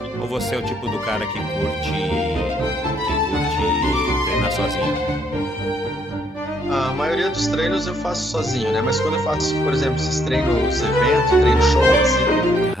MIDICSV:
0, 0, Header, 1, 6, 480
1, 0, Start_track
1, 0, Key_signature, -2, "minor"
1, 0, Tempo, 492611
1, 366, Time_signature, 2, 2, 24, 8
1, 4203, Tempo, 507185
1, 7083, Tempo, 494234
1, 12309, End_track
2, 0, Start_track
2, 0, Title_t, "Violin section"
2, 0, Program_c, 0, 48
2, 0, Note_on_c, 0, 74, 58
2, 116, Note_off_c, 0, 74, 0
2, 367, Note_on_c, 0, 77, 70
2, 478, Note_off_c, 0, 77, 0
2, 489, Note_on_c, 0, 79, 57
2, 608, Note_off_c, 0, 79, 0
2, 620, Note_on_c, 0, 81, 65
2, 698, Note_off_c, 0, 81, 0
2, 847, Note_on_c, 0, 82, 72
2, 895, Note_off_c, 0, 82, 0
2, 981, Note_on_c, 0, 84, 66
2, 1092, Note_off_c, 0, 84, 0
2, 1097, Note_on_c, 0, 82, 67
2, 1333, Note_off_c, 0, 82, 0
2, 1335, Note_on_c, 0, 79, 74
2, 2047, Note_off_c, 0, 79, 0
2, 2050, Note_on_c, 0, 77, 73
2, 2282, Note_off_c, 0, 77, 0
2, 2294, Note_on_c, 0, 75, 77
2, 2340, Note_off_c, 0, 75, 0
2, 2429, Note_on_c, 0, 77, 70
2, 2472, Note_off_c, 0, 77, 0
2, 2542, Note_on_c, 0, 79, 77
2, 2764, Note_on_c, 0, 81, 89
2, 2768, Note_off_c, 0, 79, 0
2, 2812, Note_off_c, 0, 81, 0
2, 2898, Note_on_c, 0, 83, 78
2, 3007, Note_on_c, 0, 81, 87
2, 3009, Note_off_c, 0, 83, 0
2, 3246, Note_off_c, 0, 81, 0
2, 3252, Note_on_c, 0, 78, 92
2, 3365, Note_on_c, 0, 81, 85
2, 3366, Note_off_c, 0, 78, 0
2, 3485, Note_off_c, 0, 81, 0
2, 3491, Note_on_c, 0, 82, 92
2, 3727, Note_off_c, 0, 82, 0
2, 3738, Note_on_c, 0, 84, 101
2, 3850, Note_on_c, 0, 86, 83
2, 3851, Note_off_c, 0, 84, 0
2, 3965, Note_off_c, 0, 86, 0
2, 3968, Note_on_c, 0, 84, 94
2, 4204, Note_on_c, 0, 75, 101
2, 4206, Note_off_c, 0, 84, 0
2, 4322, Note_off_c, 0, 75, 0
2, 4328, Note_on_c, 0, 77, 78
2, 4435, Note_on_c, 0, 79, 81
2, 4443, Note_off_c, 0, 77, 0
2, 4675, Note_off_c, 0, 79, 0
2, 4678, Note_on_c, 0, 81, 84
2, 4725, Note_off_c, 0, 81, 0
2, 4812, Note_on_c, 0, 78, 66
2, 4857, Note_off_c, 0, 78, 0
2, 4926, Note_on_c, 0, 78, 71
2, 5002, Note_off_c, 0, 78, 0
2, 5172, Note_on_c, 0, 79, 68
2, 5881, Note_off_c, 0, 79, 0
2, 6145, Note_on_c, 0, 74, 51
2, 6242, Note_on_c, 0, 75, 47
2, 6249, Note_off_c, 0, 74, 0
2, 6366, Note_off_c, 0, 75, 0
2, 6377, Note_on_c, 0, 77, 52
2, 6606, Note_on_c, 0, 79, 58
2, 6613, Note_off_c, 0, 77, 0
2, 6654, Note_off_c, 0, 79, 0
2, 6720, Note_on_c, 0, 81, 54
2, 6840, Note_off_c, 0, 81, 0
2, 6844, Note_on_c, 0, 79, 52
2, 7077, Note_off_c, 0, 79, 0
2, 7084, Note_on_c, 0, 74, 53
2, 7810, Note_off_c, 0, 74, 0
2, 8048, Note_on_c, 0, 77, 60
2, 8160, Note_off_c, 0, 77, 0
2, 8177, Note_on_c, 0, 79, 40
2, 8293, Note_off_c, 0, 79, 0
2, 8294, Note_on_c, 0, 81, 56
2, 8526, Note_off_c, 0, 81, 0
2, 8532, Note_on_c, 0, 82, 61
2, 8647, Note_off_c, 0, 82, 0
2, 8658, Note_on_c, 0, 84, 58
2, 8704, Note_off_c, 0, 84, 0
2, 8785, Note_on_c, 0, 82, 62
2, 9011, Note_off_c, 0, 82, 0
2, 9019, Note_on_c, 0, 79, 62
2, 9732, Note_off_c, 0, 79, 0
2, 9971, Note_on_c, 0, 75, 72
2, 10018, Note_off_c, 0, 75, 0
2, 10091, Note_on_c, 0, 77, 61
2, 10206, Note_off_c, 0, 77, 0
2, 10208, Note_on_c, 0, 79, 69
2, 10440, Note_on_c, 0, 81, 79
2, 10441, Note_off_c, 0, 79, 0
2, 10557, Note_on_c, 0, 83, 73
2, 10562, Note_off_c, 0, 81, 0
2, 10670, Note_on_c, 0, 81, 77
2, 10680, Note_off_c, 0, 83, 0
2, 10748, Note_off_c, 0, 81, 0
2, 10912, Note_on_c, 0, 78, 85
2, 10962, Note_off_c, 0, 78, 0
2, 11038, Note_on_c, 0, 81, 72
2, 11157, Note_off_c, 0, 81, 0
2, 11167, Note_on_c, 0, 82, 76
2, 11404, Note_off_c, 0, 82, 0
2, 11406, Note_on_c, 0, 84, 88
2, 11452, Note_off_c, 0, 84, 0
2, 11528, Note_on_c, 0, 86, 71
2, 11574, Note_off_c, 0, 86, 0
2, 11648, Note_on_c, 0, 84, 75
2, 11726, Note_off_c, 0, 84, 0
2, 11877, Note_on_c, 0, 75, 84
2, 11995, Note_off_c, 0, 75, 0
2, 12004, Note_on_c, 0, 77, 55
2, 12051, Note_off_c, 0, 77, 0
2, 12123, Note_on_c, 0, 79, 66
2, 12201, Note_off_c, 0, 79, 0
2, 12309, End_track
3, 0, Start_track
3, 0, Title_t, "Violin section"
3, 0, Program_c, 1, 48
3, 0, Note_on_c, 1, 72, 51
3, 356, Note_off_c, 1, 72, 0
3, 374, Note_on_c, 1, 70, 50
3, 850, Note_on_c, 1, 74, 56
3, 851, Note_off_c, 1, 70, 0
3, 1320, Note_off_c, 1, 74, 0
3, 1328, Note_on_c, 1, 72, 56
3, 1796, Note_off_c, 1, 72, 0
3, 1801, Note_on_c, 1, 70, 58
3, 2272, Note_off_c, 1, 70, 0
3, 2274, Note_on_c, 1, 72, 63
3, 2759, Note_off_c, 1, 72, 0
3, 2761, Note_on_c, 1, 69, 71
3, 3707, Note_off_c, 1, 69, 0
3, 3719, Note_on_c, 1, 69, 70
3, 4192, Note_off_c, 1, 69, 0
3, 4203, Note_on_c, 1, 72, 83
3, 5161, Note_off_c, 1, 72, 0
3, 5164, Note_on_c, 1, 70, 56
3, 5892, Note_off_c, 1, 70, 0
3, 6132, Note_on_c, 1, 74, 51
3, 6243, Note_off_c, 1, 74, 0
3, 6257, Note_on_c, 1, 75, 46
3, 6371, Note_off_c, 1, 75, 0
3, 6372, Note_on_c, 1, 77, 52
3, 6605, Note_off_c, 1, 77, 0
3, 6607, Note_on_c, 1, 79, 57
3, 6727, Note_off_c, 1, 79, 0
3, 6733, Note_on_c, 1, 81, 54
3, 6850, Note_off_c, 1, 81, 0
3, 6856, Note_on_c, 1, 79, 55
3, 7083, Note_off_c, 1, 79, 0
3, 7087, Note_on_c, 1, 74, 48
3, 7797, Note_off_c, 1, 74, 0
3, 8052, Note_on_c, 1, 77, 60
3, 8163, Note_off_c, 1, 77, 0
3, 8166, Note_on_c, 1, 79, 46
3, 8285, Note_off_c, 1, 79, 0
3, 8289, Note_on_c, 1, 81, 57
3, 8367, Note_off_c, 1, 81, 0
3, 8524, Note_on_c, 1, 82, 59
3, 8573, Note_off_c, 1, 82, 0
3, 8657, Note_on_c, 1, 84, 61
3, 8768, Note_on_c, 1, 82, 64
3, 8769, Note_off_c, 1, 84, 0
3, 8846, Note_off_c, 1, 82, 0
3, 9004, Note_on_c, 1, 79, 62
3, 9711, Note_off_c, 1, 79, 0
3, 9959, Note_on_c, 1, 75, 75
3, 10074, Note_off_c, 1, 75, 0
3, 10078, Note_on_c, 1, 77, 68
3, 10201, Note_off_c, 1, 77, 0
3, 10206, Note_on_c, 1, 79, 68
3, 10444, Note_off_c, 1, 79, 0
3, 10448, Note_on_c, 1, 81, 74
3, 10495, Note_off_c, 1, 81, 0
3, 10569, Note_on_c, 1, 83, 76
3, 10683, Note_off_c, 1, 83, 0
3, 10686, Note_on_c, 1, 81, 81
3, 10914, Note_on_c, 1, 78, 85
3, 10919, Note_off_c, 1, 81, 0
3, 11038, Note_off_c, 1, 78, 0
3, 11043, Note_on_c, 1, 81, 74
3, 11160, Note_off_c, 1, 81, 0
3, 11170, Note_on_c, 1, 82, 80
3, 11400, Note_off_c, 1, 82, 0
3, 11408, Note_on_c, 1, 84, 80
3, 11521, Note_off_c, 1, 84, 0
3, 11531, Note_on_c, 1, 86, 80
3, 11576, Note_off_c, 1, 86, 0
3, 11649, Note_on_c, 1, 84, 82
3, 11727, Note_off_c, 1, 84, 0
3, 11884, Note_on_c, 1, 75, 82
3, 11931, Note_off_c, 1, 75, 0
3, 12016, Note_on_c, 1, 77, 56
3, 12126, Note_off_c, 1, 77, 0
3, 12132, Note_on_c, 1, 79, 70
3, 12210, Note_off_c, 1, 79, 0
3, 12309, End_track
4, 0, Start_track
4, 0, Title_t, "Viola section"
4, 0, Program_c, 2, 48
4, 134, Note_on_c, 2, 60, 42
4, 135, Note_on_c, 2, 66, 41
4, 212, Note_off_c, 2, 60, 0
4, 213, Note_off_c, 2, 66, 0
4, 371, Note_on_c, 2, 58, 48
4, 374, Note_on_c, 2, 67, 44
4, 449, Note_off_c, 2, 58, 0
4, 452, Note_off_c, 2, 67, 0
4, 615, Note_on_c, 2, 58, 46
4, 615, Note_on_c, 2, 67, 46
4, 693, Note_off_c, 2, 58, 0
4, 693, Note_off_c, 2, 67, 0
4, 854, Note_on_c, 2, 58, 47
4, 855, Note_on_c, 2, 67, 45
4, 932, Note_off_c, 2, 58, 0
4, 933, Note_off_c, 2, 67, 0
4, 1099, Note_on_c, 2, 67, 44
4, 1100, Note_on_c, 2, 58, 42
4, 1177, Note_off_c, 2, 67, 0
4, 1178, Note_off_c, 2, 58, 0
4, 1333, Note_on_c, 2, 67, 54
4, 1335, Note_on_c, 2, 58, 50
4, 1411, Note_off_c, 2, 67, 0
4, 1413, Note_off_c, 2, 58, 0
4, 1578, Note_on_c, 2, 58, 46
4, 1578, Note_on_c, 2, 67, 49
4, 1656, Note_off_c, 2, 58, 0
4, 1656, Note_off_c, 2, 67, 0
4, 1812, Note_on_c, 2, 67, 51
4, 1813, Note_on_c, 2, 58, 53
4, 1890, Note_off_c, 2, 67, 0
4, 1891, Note_off_c, 2, 58, 0
4, 2049, Note_on_c, 2, 58, 49
4, 2050, Note_on_c, 2, 67, 46
4, 2127, Note_off_c, 2, 58, 0
4, 2128, Note_off_c, 2, 67, 0
4, 2285, Note_on_c, 2, 63, 57
4, 2288, Note_on_c, 2, 69, 58
4, 2363, Note_off_c, 2, 63, 0
4, 2366, Note_off_c, 2, 69, 0
4, 2529, Note_on_c, 2, 63, 52
4, 2531, Note_on_c, 2, 69, 57
4, 2607, Note_off_c, 2, 63, 0
4, 2609, Note_off_c, 2, 69, 0
4, 2769, Note_on_c, 2, 69, 63
4, 2770, Note_on_c, 2, 64, 62
4, 2847, Note_off_c, 2, 69, 0
4, 2848, Note_off_c, 2, 64, 0
4, 3012, Note_on_c, 2, 64, 57
4, 3012, Note_on_c, 2, 69, 54
4, 3090, Note_off_c, 2, 64, 0
4, 3090, Note_off_c, 2, 69, 0
4, 3246, Note_on_c, 2, 62, 63
4, 3251, Note_on_c, 2, 69, 64
4, 3324, Note_off_c, 2, 62, 0
4, 3329, Note_off_c, 2, 69, 0
4, 3491, Note_on_c, 2, 69, 57
4, 3494, Note_on_c, 2, 62, 60
4, 3569, Note_off_c, 2, 69, 0
4, 3572, Note_off_c, 2, 62, 0
4, 3733, Note_on_c, 2, 66, 64
4, 3734, Note_on_c, 2, 62, 65
4, 3811, Note_off_c, 2, 66, 0
4, 3812, Note_off_c, 2, 62, 0
4, 3965, Note_on_c, 2, 62, 57
4, 3965, Note_on_c, 2, 66, 61
4, 4043, Note_off_c, 2, 62, 0
4, 4043, Note_off_c, 2, 66, 0
4, 4201, Note_on_c, 2, 62, 62
4, 4202, Note_on_c, 2, 67, 65
4, 4277, Note_off_c, 2, 62, 0
4, 4278, Note_off_c, 2, 67, 0
4, 4443, Note_on_c, 2, 62, 57
4, 4445, Note_on_c, 2, 67, 57
4, 4519, Note_off_c, 2, 62, 0
4, 4520, Note_off_c, 2, 67, 0
4, 4689, Note_on_c, 2, 62, 56
4, 4690, Note_on_c, 2, 72, 56
4, 4765, Note_off_c, 2, 62, 0
4, 4765, Note_off_c, 2, 72, 0
4, 4927, Note_on_c, 2, 62, 49
4, 4928, Note_on_c, 2, 72, 48
4, 5003, Note_off_c, 2, 62, 0
4, 5004, Note_off_c, 2, 72, 0
4, 5169, Note_on_c, 2, 62, 53
4, 5172, Note_on_c, 2, 70, 52
4, 5244, Note_off_c, 2, 62, 0
4, 5248, Note_off_c, 2, 70, 0
4, 5420, Note_on_c, 2, 62, 46
4, 5420, Note_on_c, 2, 70, 46
4, 5495, Note_off_c, 2, 62, 0
4, 5496, Note_off_c, 2, 70, 0
4, 5658, Note_on_c, 2, 70, 48
4, 5661, Note_on_c, 2, 62, 46
4, 5734, Note_off_c, 2, 70, 0
4, 5737, Note_off_c, 2, 62, 0
4, 5897, Note_on_c, 2, 62, 41
4, 5899, Note_on_c, 2, 70, 40
4, 5972, Note_off_c, 2, 62, 0
4, 5975, Note_off_c, 2, 70, 0
4, 6131, Note_on_c, 2, 62, 62
4, 6242, Note_off_c, 2, 62, 0
4, 6253, Note_on_c, 2, 63, 56
4, 6370, Note_on_c, 2, 65, 63
4, 6371, Note_off_c, 2, 63, 0
4, 6605, Note_off_c, 2, 65, 0
4, 6609, Note_on_c, 2, 67, 66
4, 6726, Note_off_c, 2, 67, 0
4, 6732, Note_on_c, 2, 69, 59
4, 6779, Note_off_c, 2, 69, 0
4, 6850, Note_on_c, 2, 67, 58
4, 7081, Note_off_c, 2, 67, 0
4, 7091, Note_on_c, 2, 62, 62
4, 7799, Note_off_c, 2, 62, 0
4, 8053, Note_on_c, 2, 65, 73
4, 8101, Note_off_c, 2, 65, 0
4, 8169, Note_on_c, 2, 67, 54
4, 8286, Note_off_c, 2, 67, 0
4, 8290, Note_on_c, 2, 69, 66
4, 8522, Note_on_c, 2, 70, 73
4, 8523, Note_off_c, 2, 69, 0
4, 8643, Note_on_c, 2, 72, 73
4, 8644, Note_off_c, 2, 70, 0
4, 8754, Note_on_c, 2, 70, 73
4, 8765, Note_off_c, 2, 72, 0
4, 8832, Note_off_c, 2, 70, 0
4, 8997, Note_on_c, 2, 67, 69
4, 9707, Note_off_c, 2, 67, 0
4, 9965, Note_on_c, 2, 63, 86
4, 10077, Note_off_c, 2, 63, 0
4, 10088, Note_on_c, 2, 65, 76
4, 10206, Note_off_c, 2, 65, 0
4, 10210, Note_on_c, 2, 67, 88
4, 10440, Note_on_c, 2, 69, 100
4, 10447, Note_off_c, 2, 67, 0
4, 10562, Note_off_c, 2, 69, 0
4, 10563, Note_on_c, 2, 71, 86
4, 10680, Note_off_c, 2, 71, 0
4, 10682, Note_on_c, 2, 69, 86
4, 10760, Note_off_c, 2, 69, 0
4, 10924, Note_on_c, 2, 66, 100
4, 10972, Note_off_c, 2, 66, 0
4, 11052, Note_on_c, 2, 69, 80
4, 11165, Note_off_c, 2, 69, 0
4, 11167, Note_on_c, 2, 70, 90
4, 11245, Note_off_c, 2, 70, 0
4, 11405, Note_on_c, 2, 72, 107
4, 11520, Note_off_c, 2, 72, 0
4, 11530, Note_on_c, 2, 74, 89
4, 11644, Note_off_c, 2, 74, 0
4, 11648, Note_on_c, 2, 72, 93
4, 11883, Note_off_c, 2, 72, 0
4, 11884, Note_on_c, 2, 63, 103
4, 12002, Note_off_c, 2, 63, 0
4, 12007, Note_on_c, 2, 65, 80
4, 12124, Note_off_c, 2, 65, 0
4, 12127, Note_on_c, 2, 67, 83
4, 12309, Note_off_c, 2, 67, 0
4, 12309, End_track
5, 0, Start_track
5, 0, Title_t, "Cello section"
5, 0, Program_c, 3, 48
5, 122, Note_on_c, 3, 45, 45
5, 200, Note_off_c, 3, 45, 0
5, 365, Note_on_c, 3, 43, 50
5, 443, Note_off_c, 3, 43, 0
5, 604, Note_on_c, 3, 43, 47
5, 682, Note_off_c, 3, 43, 0
5, 843, Note_on_c, 3, 43, 50
5, 921, Note_off_c, 3, 43, 0
5, 1084, Note_on_c, 3, 43, 49
5, 1162, Note_off_c, 3, 43, 0
5, 1324, Note_on_c, 3, 51, 61
5, 1402, Note_off_c, 3, 51, 0
5, 1565, Note_on_c, 3, 51, 54
5, 1643, Note_off_c, 3, 51, 0
5, 1806, Note_on_c, 3, 51, 58
5, 1884, Note_off_c, 3, 51, 0
5, 2042, Note_on_c, 3, 51, 58
5, 2120, Note_off_c, 3, 51, 0
5, 2281, Note_on_c, 3, 48, 66
5, 2359, Note_off_c, 3, 48, 0
5, 2524, Note_on_c, 3, 48, 60
5, 2602, Note_off_c, 3, 48, 0
5, 2769, Note_on_c, 3, 49, 63
5, 2847, Note_off_c, 3, 49, 0
5, 3005, Note_on_c, 3, 49, 65
5, 3083, Note_off_c, 3, 49, 0
5, 3247, Note_on_c, 3, 50, 78
5, 3325, Note_off_c, 3, 50, 0
5, 3494, Note_on_c, 3, 50, 68
5, 3572, Note_off_c, 3, 50, 0
5, 3728, Note_on_c, 3, 48, 65
5, 3806, Note_off_c, 3, 48, 0
5, 3968, Note_on_c, 3, 48, 63
5, 4046, Note_off_c, 3, 48, 0
5, 4209, Note_on_c, 3, 46, 75
5, 4284, Note_off_c, 3, 46, 0
5, 4439, Note_on_c, 3, 46, 63
5, 4515, Note_off_c, 3, 46, 0
5, 4683, Note_on_c, 3, 50, 59
5, 4759, Note_off_c, 3, 50, 0
5, 4921, Note_on_c, 3, 50, 56
5, 4997, Note_off_c, 3, 50, 0
5, 5158, Note_on_c, 3, 43, 59
5, 5234, Note_off_c, 3, 43, 0
5, 5402, Note_on_c, 3, 43, 52
5, 5478, Note_off_c, 3, 43, 0
5, 5644, Note_on_c, 3, 43, 49
5, 5719, Note_off_c, 3, 43, 0
5, 5888, Note_on_c, 3, 43, 46
5, 5964, Note_off_c, 3, 43, 0
5, 6132, Note_on_c, 3, 43, 51
5, 7047, Note_off_c, 3, 43, 0
5, 7091, Note_on_c, 3, 45, 51
5, 8035, Note_off_c, 3, 45, 0
5, 8051, Note_on_c, 3, 43, 54
5, 9004, Note_on_c, 3, 51, 58
5, 9007, Note_off_c, 3, 43, 0
5, 9945, Note_off_c, 3, 51, 0
5, 9967, Note_on_c, 3, 48, 66
5, 10444, Note_off_c, 3, 48, 0
5, 10448, Note_on_c, 3, 49, 68
5, 10915, Note_off_c, 3, 49, 0
5, 10926, Note_on_c, 3, 50, 71
5, 11399, Note_on_c, 3, 48, 71
5, 11403, Note_off_c, 3, 50, 0
5, 11877, Note_off_c, 3, 48, 0
5, 11882, Note_on_c, 3, 46, 74
5, 12309, Note_off_c, 3, 46, 0
5, 12309, End_track
6, 0, Start_track
6, 0, Title_t, "Double bass section"
6, 0, Program_c, 4, 48
6, 129, Note_on_c, 4, 33, 48
6, 207, Note_off_c, 4, 33, 0
6, 367, Note_on_c, 4, 31, 52
6, 445, Note_off_c, 4, 31, 0
6, 611, Note_on_c, 4, 31, 49
6, 689, Note_off_c, 4, 31, 0
6, 845, Note_on_c, 4, 31, 50
6, 923, Note_off_c, 4, 31, 0
6, 1086, Note_on_c, 4, 31, 48
6, 1164, Note_off_c, 4, 31, 0
6, 1324, Note_on_c, 4, 39, 56
6, 1402, Note_off_c, 4, 39, 0
6, 1565, Note_on_c, 4, 39, 54
6, 1643, Note_off_c, 4, 39, 0
6, 1800, Note_on_c, 4, 39, 54
6, 1878, Note_off_c, 4, 39, 0
6, 2044, Note_on_c, 4, 39, 55
6, 2122, Note_off_c, 4, 39, 0
6, 2289, Note_on_c, 4, 36, 65
6, 2367, Note_off_c, 4, 36, 0
6, 2528, Note_on_c, 4, 36, 61
6, 2606, Note_off_c, 4, 36, 0
6, 2764, Note_on_c, 4, 37, 62
6, 2842, Note_off_c, 4, 37, 0
6, 3008, Note_on_c, 4, 37, 64
6, 3086, Note_off_c, 4, 37, 0
6, 3249, Note_on_c, 4, 38, 66
6, 3327, Note_off_c, 4, 38, 0
6, 3491, Note_on_c, 4, 38, 66
6, 3569, Note_off_c, 4, 38, 0
6, 3729, Note_on_c, 4, 36, 68
6, 3806, Note_off_c, 4, 36, 0
6, 3968, Note_on_c, 4, 36, 66
6, 4046, Note_off_c, 4, 36, 0
6, 4209, Note_on_c, 4, 34, 73
6, 4285, Note_off_c, 4, 34, 0
6, 4443, Note_on_c, 4, 34, 63
6, 4518, Note_off_c, 4, 34, 0
6, 4683, Note_on_c, 4, 38, 62
6, 4759, Note_off_c, 4, 38, 0
6, 4922, Note_on_c, 4, 38, 59
6, 4998, Note_off_c, 4, 38, 0
6, 5168, Note_on_c, 4, 31, 58
6, 5243, Note_off_c, 4, 31, 0
6, 5419, Note_on_c, 4, 31, 50
6, 5495, Note_off_c, 4, 31, 0
6, 5655, Note_on_c, 4, 31, 50
6, 5731, Note_off_c, 4, 31, 0
6, 5887, Note_on_c, 4, 31, 46
6, 5963, Note_off_c, 4, 31, 0
6, 6135, Note_on_c, 4, 31, 49
6, 7048, Note_off_c, 4, 31, 0
6, 7087, Note_on_c, 4, 33, 49
6, 8033, Note_off_c, 4, 33, 0
6, 8051, Note_on_c, 4, 31, 52
6, 9002, Note_on_c, 4, 39, 54
6, 9007, Note_off_c, 4, 31, 0
6, 9945, Note_off_c, 4, 39, 0
6, 9964, Note_on_c, 4, 36, 62
6, 10442, Note_on_c, 4, 37, 67
6, 10443, Note_off_c, 4, 36, 0
6, 10912, Note_off_c, 4, 37, 0
6, 10925, Note_on_c, 4, 38, 70
6, 11401, Note_on_c, 4, 36, 69
6, 11403, Note_off_c, 4, 38, 0
6, 11878, Note_off_c, 4, 36, 0
6, 11878, Note_on_c, 4, 34, 68
6, 12309, Note_off_c, 4, 34, 0
6, 12309, End_track
0, 0, End_of_file